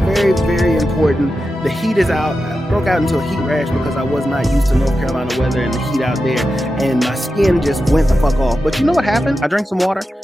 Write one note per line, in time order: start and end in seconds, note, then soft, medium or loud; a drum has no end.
0.00 0.09 E1 medium
0.00 0.09 E2 medium
0.00 5.37 B2 medium
0.00 5.36 E3 medium
0.00 0.21 E3 loud
0.00 5.37 E3 medium
0.00 0.32 G3 medium
0.00 1.02 A3 loud
0.00 5.36 E4 medium
0.00 1.00 C5 loud
0.00 0.64 D#5 soft
0.00 1.02 A5 loud
0.00 0.65 C7 medium
0.00 taiko loud
0.34 0.43 E1 medium
0.34 0.42 E2 medium
0.34 0.43 F#3 medium
0.34 0.55 E4 medium
0.68 0.76 E1 medium
0.68 0.76 E2 medium
0.68 0.88 G3 medium
0.68 0.77 G3 medium
0.68 taiko low-mid medium
1.01 1.10 E1 medium
1.01 1.10 E2 loud
1.01 1.22 E3 loud
1.01 1.33 G3 medium
1.01 1.36 G3 medium
1.01 1.36 B4 medium
1.01 1.35 G5 medium
1.34 1.44 E1 medium
1.34 1.44 E2 medium
1.34 1.44 F#3 medium
1.34 1.56 G3 medium
1.34 2.04 B3 medium
1.34 2.03 E5 loud
1.34 2.03 B5 loud
1.69 taiko low-mid soft
2.03 2.11 E1 loud
2.03 2.11 E2 medium
2.03 2.23 E3 medium
2.03 2.35 G3 medium
2.03 2.54 D#5 medium
2.03 2.54 F#5 loud
2.03 2.54 D#6 loud
2.03 taiko medium
2.36 2.45 E1 medium
2.36 2.45 E2 medium
2.36 2.44 F#3 medium
2.36 2.57 E4 medium
2.53 2.71 E4 medium
2.53 2.70 G5 medium
2.53 2.71 E6 medium
2.70 2.79 E1 medium
2.70 2.78 E2 loud
2.70 2.91 E3 loud
2.70 3.02 G3 medium
2.70 3.70 B3 loud
2.70 3.71 E5 loud
2.70 3.70 B5 loud
2.70 taiko loud
3.04 3.12 E1 medium
3.04 3.12 E2 medium
3.04 3.12 F#3 medium
3.04 3.25 E4 medium
3.37 3.46 E1 medium
3.37 3.46 E2 medium
3.37 3.45 G3 medium
3.37 3.58 G3 medium
3.37 5.36 G4 medium
3.37 5.36 F#6 medium
3.37 taiko low-mid medium
3.71 3.80 E1 medium
3.71 3.80 E2 loud
3.71 3.92 E3 loud
3.71 4.03 G3 medium
3.71 4.06 C4 medium
3.71 4.04 E5 medium
3.71 4.05 C6 loud
4.05 4.13 E1 medium
4.05 4.14 E2 medium
4.05 4.26 G3 medium
4.05 4.57 B3 medium
4.05 4.13 F#4 medium
4.05 4.72 E5 medium
4.05 4.71 B5 loud
4.39 taiko low-mid medium
4.72 4.81 E1 medium
4.72 4.81 E2 medium
4.72 4.93 E3 medium
4.72 5.04 G3 medium
4.72 5.39 G3 medium
4.72 5.41 B4 medium
4.72 5.39 G5 loud
4.72 taiko medium
5.06 5.15 E1 medium
5.06 5.15 E2 medium
5.06 5.14 G3 medium
5.06 5.27 E4 medium
5.39 5.48 C2 medium
5.39 9.44 C3 medium
5.39 5.61 C3 loud
5.39 9.44 D#3 medium
5.39 5.71 G3 loud
5.39 9.44 C4 medium
5.39 6.07 C4 loud
5.39 9.44 D#4 medium
5.39 9.44 C5 medium
5.39 6.06 D#5 medium
5.39 6.08 C6 loud
5.39 taiko medium
5.74 5.82 C2 medium
5.74 5.82 F#3 medium
5.74 5.94 C4 medium
6.07 6.15 C2 medium
6.07 6.16 C2 medium
6.07 6.28 D#3 medium
6.07 6.15 G3 medium
6.07 6.75 A3 medium
6.07 6.74 C5 medium
6.07 6.75 A5 loud
6.07 taiko low-mid medium
6.41 6.49 C2 medium
6.41 6.61 C3 loud
6.41 6.73 G3 medium
6.75 6.83 C2 medium
6.75 7.42 D#3 medium
6.75 6.95 D#3 medium
6.75 6.83 F#3 medium
6.75 7.41 C5 medium
6.75 7.43 G5 medium
7.08 taiko low-mid medium
7.42 7.51 C2 medium
7.42 7.63 C3 loud
7.42 7.74 G3 medium
7.42 7.93 F#4 medium
7.42 7.93 A4 medium
7.42 7.92 F#5 loud
7.42 taiko medium
7.76 7.85 C2 medium
7.76 7.84 F#3 medium
7.76 7.97 C4 medium
7.93 8.10 E3 medium
7.93 8.09 G4 medium
7.93 8.10 E5 medium
8.10 8.18 C2 medium
8.10 8.30 C3 loud
8.10 8.41 G3 medium
8.10 9.44 D#4 soft
8.10 9.44 G4 medium
8.10 9.44 D#5 loud
8.10 9.44 D#5 soft
8.10 taiko loud
8.10 swell medium
8.43 8.52 C2 medium
8.43 8.51 G3 medium
8.43 8.64 C4 medium
8.77 8.86 C2 medium
8.77 8.98 D#3 medium
8.77 8.85 G3 medium
8.77 taiko low-mid medium
9.10 9.19 C2 medium
9.10 9.32 C3 medium
9.10 9.42 G3 medium
9.10 9.44 C5 soft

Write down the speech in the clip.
Very, very important. The heat is out. I broke out into a heat rash because I was not used to North Carolina weather and the heat out there. And my skin just went the fuck off. But you know what happened? I drank some water,